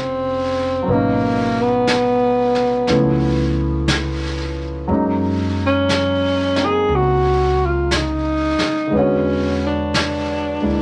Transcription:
Already playing: upright bass F1, grand piano C#3 F3 A#3 G#4 C5, tenor saxophone C4
0.83 grand piano F#3 A#4
0.88 upright bass G#1, grand piano B2 C#4, brush sweep
0.92 tenor saxophone A#3, grand piano D#4
1.62 tenor saxophone B3
1.87 brush sweep, snare, hi-hat pedal
2.55 snare
2.87 upright bass C#2, grand piano F3 A3 B3 C#4 E4, brush sweep, snare
3.88 brush sweep, snare, hi-hat pedal
4.88 upright bass F#2, grand piano F#3 G#3 A#3 C#4, brush sweep
4.93 grand piano D#4
5.66 tenor saxophone C#4
5.89 brush sweep, snare, hi-hat pedal
6.56 grand piano A#3 C4 D#4, snare
6.65 tenor saxophone G#4
6.89 upright bass C#2, brush sweep
6.96 tenor saxophone F#4
7.65 tenor saxophone F4
7.91 brush sweep, snare, hi-hat pedal
7.97 tenor saxophone D#4
8.59 muted upright bass stroke, snare
8.87 grand piano D3 G#3
8.92 upright bass E2, grand piano B3 C#5, brush sweep
8.97 tenor saxophone C#4, grand piano F#4
9.67 tenor saxophone D4
9.94 brush sweep, snare, hi-hat pedal
10.61 upright bass D2, grand piano G#3 A#3 E4

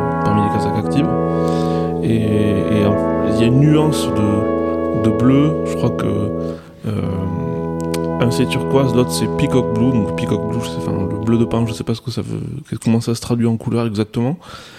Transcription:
Already playing: tuba E2, euphonium E3, trombone section C#4, french horn section G#4, cornet B4
0.81 tuba E2, euphonium E3, trombone section B3, french horn section A4, cornet C#5
2.18 euphonium E3, trombone section A3, french horn section A4, cornet C#5
3.62 euphonium E3, trombone section A3, french horn section A4, cornet C#5
6.99 tuba E2, trombone section E3, euphonium E3, french horn section G#4, cornet B4

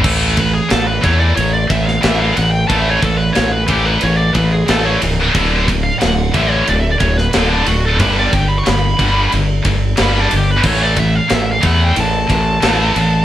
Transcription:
0.03 fingered electric bass A1, distorted electric guitar A2 E3 A3, kick, crash
0.37 distorted electric guitar A2 E3, lead electric guitar B4, kick, ride
0.54 lead electric guitar G#4
0.69 fingered electric bass A1, distorted electric guitar A2 E3, lead electric guitar A4, snare, ride
0.87 lead electric guitar B4
1.02 fingered electric bass E2, distorted electric guitar A2 E3 A3, lead electric guitar C#5, kick, ride
1.19 lead electric guitar D5
1.36 fingered electric bass A1, distorted electric guitar A2 E3, lead electric guitar C#5, ride
1.53 lead electric guitar D5
1.70 fingered electric bass A1, distorted electric guitar A2 E3, lead electric guitar E5, kick, ride
1.86 lead electric guitar F5, snare
2.02 fingered electric bass A1, distorted electric guitar A2 E3 A3, lead electric guitar E5, snare, ride
2.21 lead electric guitar F5
2.35 fingered electric bass A1, distorted electric guitar A2 E3, lead electric guitar F#5, ride
2.51 lead electric guitar G5
2.68 fingered electric bass A1, distorted electric guitar A2 E3 A3, lead electric guitar A5, kick, ride
2.78 lead electric guitar E5
2.90 lead electric guitar C#5
3.01 fingered electric bass A1, distorted electric guitar A2 E3, lead electric guitar A4, kick, ride
3.18 lead electric guitar B4
3.32 distorted electric guitar A2 E3, lead electric guitar C#5, snare, ride
3.37 fingered electric bass A1
3.52 lead electric guitar B4
3.68 fingered electric bass A1, distorted electric guitar A2 E3 A3, lead electric guitar G4, kick, ride
3.86 lead electric guitar B4
4.01 fingered electric bass A1, distorted electric guitar A2 E3, lead electric guitar C#5, ride
4.16 lead electric guitar D5
4.33 fingered electric bass A1, distorted electric guitar A2 E3, lead electric guitar B4, kick, ride
4.52 lead electric guitar G#4
4.68 fingered electric bass A1, distorted electric guitar A2 E3 A3, lead electric guitar A4, snare, ride
4.85 lead electric guitar C#5
5.01 fingered electric bass C#1, distorted electric guitar A2 E3, ride
5.34 fingered electric bass D1, distorted electric guitar D2 A2 D3, kick, ride
5.67 distorted electric guitar D2 A2, kick, ride
5.84 lead electric guitar F5
5.99 distorted electric guitar D2 A2, lead electric guitar F#5, snare, ride
6.03 fingered electric bass D1
6.34 fingered electric bass A1, distorted electric guitar D2 A2 D3, lead electric guitar E5, kick, ride
6.51 lead electric guitar C#5
6.67 fingered electric bass D1, distorted electric guitar D2 A2, lead electric guitar D5, ride
6.80 lead electric guitar E5
6.91 lead electric guitar D5
7.00 fingered electric bass D1, distorted electric guitar D2 A2, lead electric guitar C#5, kick, ride
7.17 lead electric guitar B4, snare
7.33 fingered electric bass D1, distorted electric guitar D2 A2 D3, lead electric guitar A4, snare, ride
7.49 lead electric guitar D4
7.66 fingered electric bass D1, distorted electric guitar D2 A2, lead electric guitar F#4, ride
7.85 lead electric guitar A4
7.98 fingered electric bass G1, distorted electric guitar G2 D3 G3, lead electric guitar B4, kick, ride
8.19 lead electric guitar D5
8.32 fingered electric bass G1, distorted electric guitar G2 D3, lead electric guitar G5, kick, ride
8.49 lead electric guitar B5
8.58 lead electric guitar C#6
8.65 fingered electric bass G1, distorted electric guitar G2 D3, snare, ride
8.69 lead electric guitar B5
8.99 fingered electric bass G1, distorted electric guitar G2 D3 G3, kick, ride
9.32 fingered electric bass G1, distorted electric guitar G2 D3, ride
9.65 fingered electric bass G1, distorted electric guitar G2 D3, kick, ride
9.97 fingered electric bass G1, distorted electric guitar G2 D3 G3, snare, ride
10.02 lead electric guitar B4
10.18 lead electric guitar D4
10.31 fingered electric bass G1, distorted electric guitar G2 D3, ride
10.37 lead electric guitar G4
10.51 lead electric guitar B4
10.63 fingered electric bass A1, distorted electric guitar A2 E3 A3, kick, crash
10.68 lead electric guitar C#5
10.83 lead electric guitar D5
10.96 distorted electric guitar A2 E3, lead electric guitar E5, kick, ride
11.15 lead electric guitar F5
11.29 fingered electric bass A1, distorted electric guitar A2 E3, snare, ride
11.34 lead electric guitar E5
11.52 lead electric guitar F5
11.62 fingered electric bass E2, distorted electric guitar A2 E3 A3, kick, ride
11.67 lead electric guitar F#5
11.84 lead electric guitar G5
11.96 fingered electric bass A1, distorted electric guitar A2 E3, ride
12.00 lead electric guitar A5
12.29 fingered electric bass A1, distorted electric guitar A2 E3, kick, ride
12.62 fingered electric bass A1, distorted electric guitar A2 E3 A3, snare, ride
12.96 fingered electric bass A1, distorted electric guitar A2 E3, ride

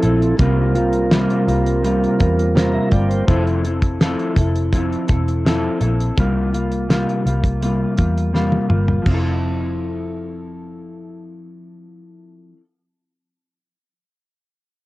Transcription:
Already playing: tonewheel organ F3 C4 E4 A4
0.02 picked electric bass A#1, clean electric guitar C4 E4 A4, closed hi-hat
0.22 closed hi-hat
0.37 picked electric bass C2, clean electric guitar C3 G3 A#3 F4, tonewheel organ G3 C4 F4, kick, closed hi-hat
0.42 tonewheel organ A#4
0.74 clean electric guitar G3 A#3 F4, closed hi-hat
0.93 closed hi-hat
1.10 clean electric guitar C3 G3 A#3 F4, snare, closed hi-hat
1.30 closed hi-hat
1.47 picked electric bass C2, clean electric guitar G3 A#3 F4, closed hi-hat
1.66 closed hi-hat
1.82 clean electric guitar C3 G3 A#3 F4, closed hi-hat
2.04 closed hi-hat
2.19 picked electric bass E2, clean electric guitar G3 A#3 F4, kick, closed hi-hat
2.39 closed hi-hat
2.55 clean electric guitar C3 G3 A#3 F4, tonewheel organ C5 A#5, snare, closed hi-hat
2.74 tonewheel organ E5
2.91 picked electric bass G1, clean electric guitar G3 A#3 F4, tonewheel organ D5 G5, kick, closed hi-hat
3.10 tonewheel organ C5, closed hi-hat
3.27 picked electric bass F1, clean electric guitar F3 C4 E4 A4, kick, closed hi-hat
3.47 closed hi-hat
3.64 clean electric guitar C4 E4 A4, closed hi-hat
3.82 kick, closed hi-hat
4.01 clean electric guitar F3 C4 E4 A4, snare, closed hi-hat
4.19 closed hi-hat
4.36 picked electric bass F1, clean electric guitar C4 E4 A4, kick, closed hi-hat
4.55 closed hi-hat
4.73 clean electric guitar F3 C4 E4 A4, kick, closed hi-hat
4.92 closed hi-hat
5.08 picked electric bass E1, clean electric guitar C4 E4 A4, kick, closed hi-hat
5.28 closed hi-hat
5.45 clean electric guitar F3 C4 E4 A4, snare, closed hi-hat
5.81 picked electric bass A#1, clean electric guitar C4 E4 A4, closed hi-hat
6.00 closed hi-hat
6.17 picked electric bass C2, clean electric guitar C3 G3 A#3 F4, kick, closed hi-hat
6.52 clean electric guitar G3 A#3 F4, closed hi-hat
6.71 closed hi-hat
6.89 clean electric guitar C3 G3 A#3 F4, snare, closed hi-hat
7.09 closed hi-hat
7.25 picked electric bass C2, clean electric guitar G3 A#3 F4, closed hi-hat
7.44 kick, closed hi-hat
7.61 clean electric guitar C3 G3 A#3 F4, closed hi-hat
7.97 picked electric bass E2, clean electric guitar G3 A#3 F4, kick, closed hi-hat
8.18 closed hi-hat
8.33 clean electric guitar C3 G3 A#3 F4, snare
8.52 high tom
8.69 picked electric bass G1, clean electric guitar G3 A#3 F4, mid tom
8.88 floor tom
9.02 picked electric bass F1, clean electric guitar F3, crash
9.06 clean electric guitar C4, kick
9.11 clean electric guitar E4 A4

